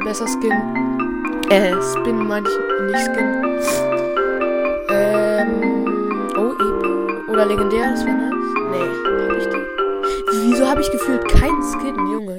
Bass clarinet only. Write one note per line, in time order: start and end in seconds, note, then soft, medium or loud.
0.01 0.38 G2 medium
0.50 1.05 C3 medium
1.23 1.60 G2 medium
1.73 2.28 C3 medium
2.46 2.83 G2 medium
2.94 3.50 F2 medium
3.67 4.04 C3 medium
4.16 4.72 F2 medium
4.90 5.27 C3 medium
5.39 5.94 C2 medium
6.11 6.49 G2 medium
6.61 7.16 C2 medium
7.34 7.71 G2 medium
7.83 8.38 F2 medium
8.56 8.93 C3 medium
9.05 9.60 C2 medium
9.78 10.15 G2 medium
10.27 10.83 D#2 medium
11.01 11.38 A#2 medium
11.49 12.05 D#2 medium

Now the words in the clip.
besser Skin. Äh, Spin meinte ich nicht Skin. Ähm, oh, Epe oder legendär, das wäre nice. Nee, habe ich die? Wieso habe ich gefühlt keinen Skin, Junge?